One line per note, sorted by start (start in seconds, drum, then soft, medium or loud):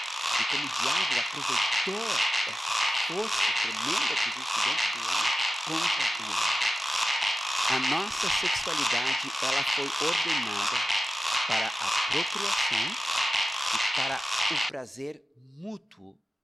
0.04 long guiro medium
0.34 short guiro medium
0.49 short guiro medium
0.64 long guiro medium
0.95 short guiro medium
1.11 short guiro medium
1.26 long guiro medium
1.56 short guiro medium
1.72 short guiro medium
1.87 long guiro medium
2.18 short guiro medium
2.33 short guiro medium
2.48 long guiro medium
2.79 short guiro medium
2.94 short guiro medium
3.09 long guiro medium
3.40 short guiro medium
3.56 short guiro medium
3.71 long guiro medium
4.01 short guiro medium
4.16 short guiro medium
4.32 long guiro medium
4.62 short guiro medium
4.78 short guiro medium
4.93 long guiro medium
5.24 short guiro medium
5.39 short guiro medium
5.54 long guiro medium
5.84 short guiro medium
6.00 short guiro medium
6.15 long guiro medium
6.46 short guiro medium
6.61 short guiro medium
6.76 long guiro medium
7.07 short guiro medium
7.21 short guiro medium
7.37 long guiro medium
7.67 short guiro medium
7.83 short guiro medium
7.98 long guiro medium
8.29 short guiro medium
8.44 short guiro medium
8.60 long guiro medium
8.90 short guiro medium
9.05 short guiro medium
9.20 long guiro medium
9.51 short guiro medium
9.67 short guiro medium
9.82 long guiro medium
10.12 short guiro medium
10.28 short guiro medium
10.43 long guiro medium
10.74 short guiro medium
10.89 short guiro medium
11.05 long guiro medium
11.35 short guiro medium
11.50 short guiro medium
11.65 long guiro medium
11.96 short guiro medium
12.11 short guiro medium
12.26 long guiro medium
12.57 short guiro medium
12.72 short guiro medium
12.88 long guiro medium
13.18 short guiro medium
13.33 short guiro medium
13.48 long guiro medium
13.79 short guiro medium
13.94 short guiro medium
14.09 long guiro medium
14.40 short guiro medium
14.55 short guiro medium